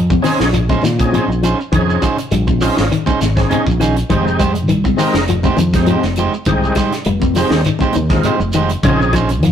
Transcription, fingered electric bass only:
0.00 0.18 F2 medium
0.40 0.75 A#1 medium
0.83 1.20 A#2 medium
1.28 1.52 A#1 medium
1.73 1.96 F2 medium
2.32 2.69 A#1 medium
2.78 2.89 G#1 medium
3.07 muted fingered electric bass stroke soft
3.21 3.45 G#1 medium
3.67 4.01 A#1 medium
4.10 4.70 F1 medium
4.70 4.93 C2 medium
5.14 5.49 F1 medium
5.58 5.95 F2 medium
6.04 6.27 F1 medium
6.47 6.70 C2 medium
7.06 7.43 F1 loud
7.51 7.63 D#2 medium
7.80 muted fingered electric bass stroke soft
7.96 8.19 D#2 medium
8.40 8.75 F1 medium
8.84 9.43 A#1 medium
9.43 9.52 F2 medium

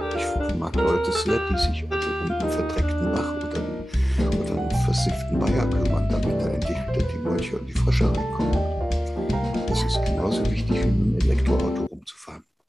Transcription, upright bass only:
0.00 0.31 D#2 medium
0.35 muted upright bass stroke soft
0.49 1.60 D#2 medium
1.62 2.74 D#2 medium
2.78 3.76 D#2 medium
3.79 muted upright bass stroke soft
3.93 4.31 C2 medium
4.33 4.70 D2 medium
4.71 5.08 B1 medium
5.09 5.46 C2 medium
5.48 5.85 A1 medium
5.86 6.23 G1 medium
6.23 6.61 C2 medium
6.62 6.74 D2 medium
6.74 6.86 C2 medium
6.86 6.98 B1 medium
6.99 7.37 E2 medium
7.38 7.75 C2 medium
7.75 8.13 B1 medium
8.14 8.51 C2 medium
8.52 8.90 D#2 medium
8.90 9.28 D2 medium
9.29 9.52 C2 medium
9.54 muted upright bass stroke soft
9.68 10.05 A#1 medium
10.07 10.43 D2 medium
10.44 10.81 A1 medium
10.81 11.19 A#1 medium
11.21 11.58 C2 medium
11.58 11.87 D2 medium

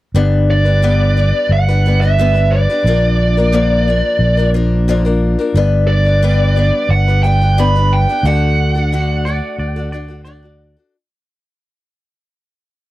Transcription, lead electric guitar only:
0.51 1.52 D5 medium
1.52 2.01 F#5 medium
2.01 2.53 E5 medium
2.51 4.49 D5 medium
5.88 6.92 D5 medium
6.90 7.23 F#5 medium
7.23 7.58 G5 medium
7.60 7.93 B5 medium
7.93 8.26 G5 medium
8.26 10.57 F#5 medium

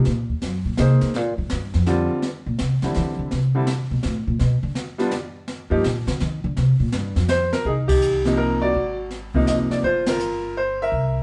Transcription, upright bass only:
0.07 0.28 A#2 medium
0.29 0.41 D#2 soft
0.43 0.65 F#2 medium
0.65 0.77 A#2 medium
0.79 1.01 C3 loud
1.16 1.38 A#2 medium
1.38 1.50 G#2 medium
1.52 1.74 G2 medium
1.74 2.08 F2 medium
2.46 2.58 A#2 medium
2.61 2.82 C3 medium
2.83 2.95 D#3 medium
2.97 3.18 E3 medium
3.19 3.31 D3 medium
3.33 3.88 C3 medium
3.91 4.03 B2 medium
4.05 4.27 A2 medium
4.27 4.39 A#2 medium
4.41 4.62 B2 medium
4.63 4.71 D3 medium
5.71 5.84 G2 medium
5.85 6.06 A#2 medium
6.07 6.20 D3 medium
6.21 6.43 D#3 loud
6.44 6.56 D3 medium
6.58 6.79 C3 medium
6.80 6.94 A#2 medium
6.94 7.17 G2 medium
7.16 7.52 F2 medium
7.65 8.70 C2 medium
8.74 9.67 G#1 medium
9.70 muted upright bass stroke soft
9.83 10.88 G1 medium
10.92 11.22 C2 medium

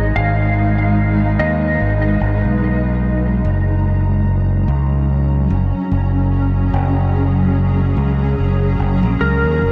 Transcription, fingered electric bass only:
0.00 0.12 G#1 medium
0.16 1.36 G#1 loud
1.39 1.76 D#2 medium
1.80 2.20 G#1 medium
2.21 2.42 G#1 medium
2.45 3.41 B1 medium
3.45 4.65 F#1 loud
4.68 5.47 C#2 medium
5.50 5.71 F#1 medium
5.91 6.70 F#1 medium
6.73 7.93 F#1 loud
7.97 8.34 C#2 medium
8.38 8.79 F#1 medium
8.79 9.00 F#1 medium
9.03 9.20 A#1 medium
9.21 9.41 C#2 medium
9.44 9.59 D#2 medium
9.62 9.72 F#1 medium

